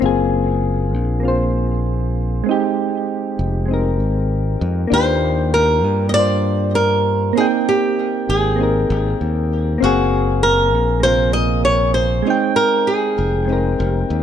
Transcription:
0.00 fingered electric bass F#1, synth keys A#3 C4 F4
0.06 synth keys G#4
0.94 fingered electric bass A#1
1.20 synth keys A#3 C4
1.25 synth keys F4 C5
2.44 synth keys G#3 C4
2.49 synth keys D#4 G4
3.39 fingered electric bass F1
3.66 synth keys G#3 C4
3.71 synth keys D#4 A#4
4.00 fingered electric bass G#1
4.61 fingered electric bass F2
4.87 synth keys A#3 D4
4.92 fingered electric bass D#2, synth keys F4 G4, nylon-string guitar C5
5.54 nylon-string guitar A#4
5.84 fingered electric bass G2
6.09 synth keys A#3, nylon-string guitar D#5
6.13 synth keys D4 F4, nylon-string guitar D5
6.19 synth keys C5
6.75 nylon-string guitar A#4
7.33 synth keys A#3 C4
7.37 synth keys D#4 G5, nylon-string guitar G#4
7.69 nylon-string guitar G4
8.29 fingered electric bass G#1, nylon-string guitar G#4
8.56 synth keys A#3 C4
8.61 synth keys D#4 A#4
8.90 fingered electric bass G#1
9.21 fingered electric bass D#2
9.78 synth keys A#3 C4
9.82 fingered electric bass F#1, nylon-string guitar F#4, synth keys G#4 F5
10.43 nylon-string guitar A#4
10.74 fingered electric bass A#1
11.00 synth keys C3 A#3, nylon-string guitar C5
11.05 synth keys F4 A#4
11.33 nylon-string guitar D#5
11.65 nylon-string guitar C#5
11.94 nylon-string guitar C5
12.22 synth keys G#3 C4
12.27 synth keys D#4 G5
12.56 nylon-string guitar A#4
12.87 nylon-string guitar G#4
13.19 fingered electric bass F1
13.45 synth keys G#3 C4
13.50 synth keys D#4 A#4
13.80 fingered electric bass F1
13.84 nylon-string guitar G4
14.10 fingered electric bass D#2

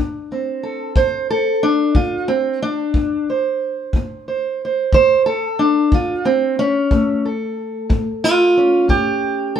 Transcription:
Already playing: steel-string acoustic guitar D2
0.32 steel-string acoustic guitar C4
0.63 steel-string acoustic guitar A4
0.96 steel-string acoustic guitar D2 C5, kick
1.30 steel-string acoustic guitar A4
1.63 steel-string acoustic guitar D4
1.95 steel-string acoustic guitar D2 F4, kick
2.28 steel-string acoustic guitar C4
2.62 steel-string acoustic guitar D4
2.94 steel-string acoustic guitar D2, kick
3.30 steel-string acoustic guitar C5
3.93 steel-string acoustic guitar D2, kick
4.28 steel-string acoustic guitar C5
4.65 steel-string acoustic guitar C5
4.93 steel-string acoustic guitar D2 C5, kick
5.26 steel-string acoustic guitar A4
5.59 steel-string acoustic guitar D4
5.92 steel-string acoustic guitar D2 F4, kick
6.25 steel-string acoustic guitar C4
6.59 steel-string acoustic guitar C#4
6.91 steel-string acoustic guitar A2 A3, kick
7.25 steel-string acoustic guitar A4
7.89 steel-string acoustic guitar A2, kick
8.24 steel-string acoustic guitar F4
8.57 steel-string acoustic guitar C#4
8.88 steel-string acoustic guitar A2 G4, kick
9.56 steel-string acoustic guitar A4

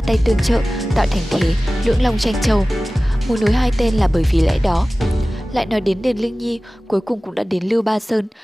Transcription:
Already playing: ambient pad F#3 G#3 C#4 F4 A#4
0.03 snare, cabasa
0.13 sub bass A#1, kick, cross-stick, closed hi-hat, open hi-hat
0.28 synth keys F#3 C#4 F4 G#4, closed hi-hat, cabasa
0.39 sub bass A#1, finger snap, kick, snare, closed hi-hat, cabasa
0.55 snare, cabasa
0.65 closed hi-hat, open hi-hat
0.80 closed hi-hat, cabasa
0.90 sub bass E1, synth keys G3 D4 F#4 A4, ambient pad A3 D4 F#4 G4 B4, kick, closed hi-hat, downlifter, cabasa
1.05 snare, cabasa
1.16 closed hi-hat, open hi-hat
1.31 cross-stick, closed hi-hat, cabasa
1.41 finger snap, kick, cross-stick, snare, closed hi-hat, cabasa
1.57 cabasa
1.67 sub bass E1, synth keys G3 D4 F#4 A4, closed hi-hat, open hi-hat
1.82 closed hi-hat, cabasa
1.93 kick, closed hi-hat, cabasa
2.09 cabasa
2.19 sub bass E1, closed hi-hat, open hi-hat
2.34 sub bass E1, synth keys G3 D4 F#4 A4, closed hi-hat, cabasa
2.44 finger snap, kick, snare, closed hi-hat, cabasa
2.60 snare, cabasa
2.70 synth keys G3 D4 F#4 A4, closed hi-hat, open hi-hat
2.85 closed hi-hat, cabasa
2.96 sub bass E1, kick, closed hi-hat, cabasa
3.11 cabasa
3.21 closed hi-hat, open hi-hat
3.36 cross-stick, closed hi-hat, cabasa
3.46 finger snap, kick, cross-stick, snare, closed hi-hat, cabasa
3.63 cabasa
3.73 sub bass E1, closed hi-hat, open hi-hat
3.88 closed hi-hat, cabasa
3.98 kick, closed hi-hat, cabasa
4.13 snare, cabasa
4.24 sub bass B1, kick, closed hi-hat, open hi-hat
4.39 closed hi-hat, cabasa
4.49 finger snap, kick, snare, closed hi-hat, cabasa
4.65 sub bass D1, snare, cabasa
4.75 sub bass B1, closed hi-hat, open hi-hat
4.90 sub bass E1, closed hi-hat, cabasa
5.00 sub bass E1, synth keys G3 D4 F#4 A4, snare, floor tom, open hi-hat, impact

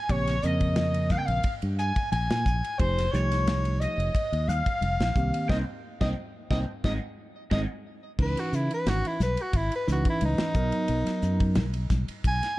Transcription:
Already playing: soprano saxophone G#5
0.09 fingered electric bass A#1, tine electric piano C#3 A#3 C4 G4, soprano saxophone C#5, overdriven electric guitar C#5, kick, ride
0.27 snare, ride
0.42 fingered electric bass F2, tine electric piano C#3 A#3 C4 A#4, soprano saxophone D#5, overdriven electric guitar D#5, hi-hat pedal
0.60 kick, ride
0.76 snare, ride, muted conga, high conga
0.94 ride
1.09 soprano saxophone F5, overdriven electric guitar F5, kick, snare, hi-hat pedal, high conga
1.18 soprano saxophone G5, overdriven electric guitar G5
1.26 fingered electric bass A#1, soprano saxophone F5, overdriven electric guitar F5, ride
1.43 muted fingered electric bass stroke, kick, ride, muted conga
1.62 fingered electric bass G2, ride
1.79 soprano saxophone G#5, overdriven electric guitar G#5, hi-hat pedal
1.96 kick, ride
2.12 fingered electric bass A#1, soprano saxophone G#5, overdriven electric guitar G#5, ride, high conga
2.30 fingered electric bass A#2, snare, ride
2.46 fingered electric bass A#1, kick, hi-hat pedal
2.64 ride
2.79 fingered electric bass F1, tine electric piano F3 A3 D#4 G4, soprano saxophone C5, overdriven electric guitar C5, kick, ride, muted conga
2.98 snare, ride
3.12 fingered electric bass C2, tine electric piano F3 A3 D#4 G4, soprano saxophone C#5, overdriven electric guitar C#5, hi-hat pedal
3.32 snare, ride
3.47 snare, ride, muted conga, high conga
3.65 ride
3.80 soprano saxophone D#5, overdriven electric guitar D#5, hi-hat pedal
3.98 fingered electric bass F1, ride
4.15 kick, ride, muted conga
4.32 fingered electric bass D#2, ride
4.48 soprano saxophone F5, overdriven electric guitar F5, hi-hat pedal, muted conga, high conga
4.66 kick, ride
4.81 fingered electric bass F1, ride, high conga
5.00 fingered electric bass A#1, snare, ride
5.15 fingered electric bass C2, tine electric piano D#3 A#3 C4 G4, kick, hi-hat pedal
5.34 ride
5.49 fingered electric bass C2, tine electric piano A#3 C4 D#4, overdriven electric guitar C5 D#5 G5, soprano saxophone D#5, kick, snare, high conga
6.01 fingered electric bass C2, tine electric piano A#3 C4 D#4, overdriven electric guitar C5 D#5 G5, soprano saxophone D#5, kick, snare, high conga
6.50 fingered electric bass C2, tine electric piano A#3 C4 D#4, overdriven electric guitar C5 D#5 G5, soprano saxophone D#5, kick, snare, high conga
6.84 fingered electric bass G#1, tine electric piano G#3 C4 D#4, soprano saxophone D#5, overdriven electric guitar D#5 F#5 G#5, kick, snare, high conga
7.51 fingered electric bass G#1, tine electric piano G#3 C4 D#4, overdriven electric guitar D#5 F#5 G#5, soprano saxophone D#5, kick, snare, high conga
8.19 fingered electric bass C#2, tine electric piano E3 C#4 D#4 B4, soprano saxophone B4, kick, crash, muted conga
8.37 soprano saxophone F#4, snare, ride
8.53 fingered electric bass C#3, soprano saxophone E4, hi-hat pedal
8.71 soprano saxophone B4, ride
8.87 fingered electric bass G#1, soprano saxophone F#4, snare, ride, muted conga, high conga
9.05 soprano saxophone E4, ride
9.20 fingered electric bass B1, soprano saxophone B4, snare, hi-hat pedal, high conga
9.37 ride
9.42 soprano saxophone F#4
9.53 fingered electric bass G#1, soprano saxophone E4, kick, ride, muted conga
9.72 soprano saxophone B4, ride
9.88 fingered electric bass C#2, tine electric piano E3 C#4 D#4 B4, snare, hi-hat pedal, muted conga
9.92 soprano saxophone F#4
10.05 kick, ride
10.09 soprano saxophone E4
10.21 fingered electric bass C#2, ride, high conga
10.25 soprano saxophone D#4
10.38 muted fingered electric bass stroke, snare, ride
10.54 fingered electric bass B1, tine electric piano F#3 B3 D#4 A#4, kick, hi-hat pedal
10.72 ride
10.88 fingered electric bass B1, ride, muted conga
11.07 snare, ride
11.22 fingered electric bass F#2, hi-hat pedal
11.40 kick, ride
11.55 fingered electric bass B1, snare, ride, muted conga, high conga, low conga
11.74 ride
11.90 fingered electric bass B1, kick, snare, hi-hat pedal, high conga
12.08 muted fingered electric bass stroke, ride
12.24 fingered electric bass B1, soprano saxophone G#5, kick, ride, muted conga
12.43 snare, ride

